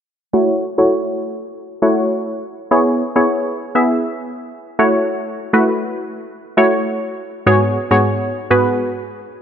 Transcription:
0, 0, Header, 1, 2, 480
1, 0, Start_track
1, 0, Key_signature, 3, "minor"
1, 0, Tempo, 594059
1, 272, Time_signature, 4, 2, 24, 8
1, 7605, End_track
2, 0, Start_track
2, 0, Title_t, "Synth stab"
2, 0, Program_c, 0, 62
2, 270, Note_on_c, 0, 57, 81
2, 271, Note_on_c, 0, 64, 75
2, 273, Note_on_c, 0, 66, 77
2, 275, Note_on_c, 0, 73, 89
2, 525, Note_off_c, 0, 57, 0
2, 526, Note_off_c, 0, 64, 0
2, 527, Note_off_c, 0, 66, 0
2, 528, Note_off_c, 0, 73, 0
2, 630, Note_on_c, 0, 57, 82
2, 631, Note_on_c, 0, 64, 74
2, 633, Note_on_c, 0, 66, 74
2, 634, Note_on_c, 0, 73, 87
2, 1224, Note_off_c, 0, 57, 0
2, 1225, Note_off_c, 0, 64, 0
2, 1225, Note_off_c, 0, 66, 0
2, 1226, Note_off_c, 0, 73, 0
2, 1471, Note_on_c, 0, 57, 83
2, 1473, Note_on_c, 0, 64, 73
2, 1474, Note_on_c, 0, 66, 77
2, 1475, Note_on_c, 0, 73, 94
2, 1980, Note_off_c, 0, 57, 0
2, 1981, Note_off_c, 0, 64, 0
2, 1982, Note_off_c, 0, 66, 0
2, 1982, Note_off_c, 0, 73, 0
2, 2190, Note_on_c, 0, 59, 82
2, 2192, Note_on_c, 0, 64, 79
2, 2193, Note_on_c, 0, 68, 77
2, 2194, Note_on_c, 0, 73, 91
2, 2445, Note_off_c, 0, 59, 0
2, 2446, Note_off_c, 0, 64, 0
2, 2447, Note_off_c, 0, 68, 0
2, 2447, Note_off_c, 0, 73, 0
2, 2551, Note_on_c, 0, 59, 84
2, 2552, Note_on_c, 0, 64, 76
2, 2553, Note_on_c, 0, 68, 75
2, 2554, Note_on_c, 0, 73, 89
2, 2890, Note_off_c, 0, 59, 0
2, 2891, Note_off_c, 0, 64, 0
2, 2892, Note_off_c, 0, 68, 0
2, 2892, Note_off_c, 0, 73, 0
2, 3030, Note_on_c, 0, 59, 79
2, 3031, Note_on_c, 0, 64, 77
2, 3033, Note_on_c, 0, 68, 75
2, 3034, Note_on_c, 0, 76, 89
2, 3709, Note_off_c, 0, 59, 0
2, 3710, Note_off_c, 0, 64, 0
2, 3710, Note_off_c, 0, 68, 0
2, 3711, Note_off_c, 0, 76, 0
2, 3870, Note_on_c, 0, 57, 88
2, 3871, Note_on_c, 0, 64, 81
2, 3872, Note_on_c, 0, 66, 79
2, 3873, Note_on_c, 0, 73, 95
2, 4351, Note_off_c, 0, 57, 0
2, 4352, Note_off_c, 0, 64, 0
2, 4352, Note_off_c, 0, 66, 0
2, 4353, Note_off_c, 0, 73, 0
2, 4470, Note_on_c, 0, 57, 83
2, 4471, Note_on_c, 0, 64, 74
2, 4473, Note_on_c, 0, 66, 76
2, 4474, Note_on_c, 0, 71, 87
2, 5064, Note_off_c, 0, 57, 0
2, 5065, Note_off_c, 0, 64, 0
2, 5066, Note_off_c, 0, 66, 0
2, 5066, Note_off_c, 0, 71, 0
2, 5310, Note_on_c, 0, 57, 85
2, 5312, Note_on_c, 0, 64, 79
2, 5313, Note_on_c, 0, 66, 76
2, 5314, Note_on_c, 0, 73, 91
2, 5819, Note_off_c, 0, 57, 0
2, 5820, Note_off_c, 0, 64, 0
2, 5821, Note_off_c, 0, 66, 0
2, 5821, Note_off_c, 0, 73, 0
2, 6031, Note_on_c, 0, 44, 82
2, 6032, Note_on_c, 0, 59, 77
2, 6033, Note_on_c, 0, 66, 75
2, 6034, Note_on_c, 0, 68, 80
2, 6035, Note_on_c, 0, 73, 93
2, 6286, Note_off_c, 0, 44, 0
2, 6286, Note_off_c, 0, 59, 0
2, 6287, Note_off_c, 0, 66, 0
2, 6287, Note_off_c, 0, 68, 0
2, 6288, Note_off_c, 0, 73, 0
2, 6390, Note_on_c, 0, 44, 80
2, 6391, Note_on_c, 0, 59, 78
2, 6392, Note_on_c, 0, 66, 73
2, 6393, Note_on_c, 0, 68, 74
2, 6394, Note_on_c, 0, 73, 93
2, 6730, Note_off_c, 0, 44, 0
2, 6731, Note_off_c, 0, 59, 0
2, 6731, Note_off_c, 0, 66, 0
2, 6732, Note_off_c, 0, 68, 0
2, 6732, Note_off_c, 0, 73, 0
2, 6872, Note_on_c, 0, 44, 80
2, 6872, Note_on_c, 0, 59, 73
2, 6874, Note_on_c, 0, 66, 76
2, 6874, Note_on_c, 0, 68, 75
2, 6876, Note_on_c, 0, 71, 88
2, 7550, Note_off_c, 0, 44, 0
2, 7550, Note_off_c, 0, 59, 0
2, 7551, Note_off_c, 0, 66, 0
2, 7551, Note_off_c, 0, 68, 0
2, 7552, Note_off_c, 0, 71, 0
2, 7605, End_track
0, 0, End_of_file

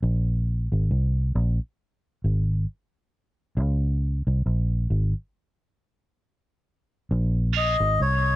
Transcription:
0, 0, Header, 1, 4, 480
1, 0, Start_track
1, 0, Tempo, 884304
1, 8, Time_signature, 4, 2, 24, 8
1, 4534, End_track
2, 0, Start_track
2, 0, Title_t, "Melodica"
2, 0, Program_c, 0, 22
2, 4108, Note_on_c, 0, 75, 99
2, 4345, Note_off_c, 0, 75, 0
2, 4352, Note_on_c, 0, 73, 98
2, 4534, Note_off_c, 0, 73, 0
2, 4534, End_track
3, 0, Start_track
3, 0, Title_t, "Clean electric guitar"
3, 0, Program_c, 1, 27
3, 4087, Note_on_c, 1, 61, 79
3, 4087, Note_on_c, 1, 65, 86
3, 4092, Note_on_c, 1, 68, 94
3, 4093, Note_on_c, 1, 73, 100
3, 4207, Note_off_c, 1, 61, 0
3, 4207, Note_off_c, 1, 65, 0
3, 4209, Note_off_c, 1, 68, 0
3, 4210, Note_off_c, 1, 73, 0
3, 4534, End_track
4, 0, Start_track
4, 0, Title_t, "Fingered electric bass"
4, 0, Program_c, 2, 33
4, 14, Note_on_c, 2, 34, 97
4, 365, Note_off_c, 2, 34, 0
4, 391, Note_on_c, 2, 32, 79
4, 485, Note_off_c, 2, 32, 0
4, 492, Note_on_c, 2, 36, 76
4, 714, Note_off_c, 2, 36, 0
4, 735, Note_on_c, 2, 34, 81
4, 858, Note_off_c, 2, 34, 0
4, 1217, Note_on_c, 2, 32, 75
4, 1437, Note_off_c, 2, 32, 0
4, 1937, Note_on_c, 2, 37, 102
4, 2287, Note_off_c, 2, 37, 0
4, 2317, Note_on_c, 2, 36, 82
4, 2409, Note_off_c, 2, 36, 0
4, 2420, Note_on_c, 2, 34, 76
4, 2639, Note_off_c, 2, 34, 0
4, 2661, Note_on_c, 2, 32, 78
4, 2782, Note_off_c, 2, 32, 0
4, 3859, Note_on_c, 2, 34, 105
4, 4208, Note_off_c, 2, 34, 0
4, 4235, Note_on_c, 2, 32, 82
4, 4328, Note_off_c, 2, 32, 0
4, 4343, Note_on_c, 2, 36, 80
4, 4534, Note_off_c, 2, 36, 0
4, 4534, End_track
0, 0, End_of_file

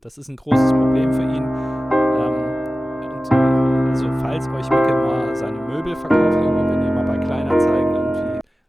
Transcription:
0, 0, Header, 1, 2, 480
1, 0, Start_track
1, 0, Key_signature, -3, "minor"
1, 0, Tempo, 698731
1, 354, Time_signature, 4, 2, 24, 8
1, 5777, End_track
2, 0, Start_track
2, 0, Title_t, "Upright piano"
2, 0, Program_c, 0, 0
2, 350, Note_on_c, 0, 63, 54
2, 353, Note_on_c, 0, 48, 56
2, 354, Note_on_c, 0, 36, 50
2, 354, Note_on_c, 0, 67, 51
2, 357, Note_on_c, 0, 72, 63
2, 479, Control_c, 0, 64, 127
2, 1161, Note_off_c, 0, 63, 0
2, 1163, Note_off_c, 0, 67, 0
2, 1165, Note_off_c, 0, 72, 0
2, 1309, Note_on_c, 0, 63, 52
2, 1310, Note_on_c, 0, 67, 52
2, 1313, Note_on_c, 0, 72, 64
2, 2120, Note_off_c, 0, 63, 0
2, 2121, Note_off_c, 0, 67, 0
2, 2123, Note_off_c, 0, 72, 0
2, 2246, Note_off_c, 0, 36, 0
2, 2246, Note_off_c, 0, 48, 0
2, 2272, Note_on_c, 0, 64, 63
2, 2274, Note_on_c, 0, 36, 53
2, 2274, Note_on_c, 0, 67, 60
2, 2276, Note_on_c, 0, 48, 48
2, 2276, Note_on_c, 0, 72, 66
2, 2281, Control_c, 0, 64, 0
2, 2416, Control_c, 0, 64, 127
2, 3082, Note_off_c, 0, 64, 0
2, 3083, Note_off_c, 0, 67, 0
2, 3084, Note_off_c, 0, 72, 0
2, 3233, Note_on_c, 0, 64, 58
2, 3235, Note_on_c, 0, 67, 61
2, 3238, Note_on_c, 0, 72, 71
2, 4042, Note_off_c, 0, 64, 0
2, 4043, Note_off_c, 0, 67, 0
2, 4045, Note_off_c, 0, 72, 0
2, 4166, Note_off_c, 0, 36, 0
2, 4167, Note_off_c, 0, 48, 0
2, 4191, Note_on_c, 0, 63, 65
2, 4193, Note_on_c, 0, 65, 59
2, 4194, Note_on_c, 0, 29, 52
2, 4194, Note_on_c, 0, 41, 52
2, 4196, Note_on_c, 0, 70, 67
2, 4201, Control_c, 0, 64, 0
2, 4329, Control_c, 0, 64, 127
2, 5001, Note_off_c, 0, 63, 0
2, 5002, Note_off_c, 0, 65, 0
2, 5004, Note_off_c, 0, 70, 0
2, 5150, Note_on_c, 0, 63, 57
2, 5153, Note_on_c, 0, 65, 58
2, 5156, Note_on_c, 0, 70, 62
2, 5777, Note_off_c, 0, 29, 0
2, 5777, Note_off_c, 0, 41, 0
2, 5777, Note_off_c, 0, 63, 0
2, 5777, Note_off_c, 0, 65, 0
2, 5777, Note_off_c, 0, 70, 0
2, 5777, End_track
0, 0, End_of_file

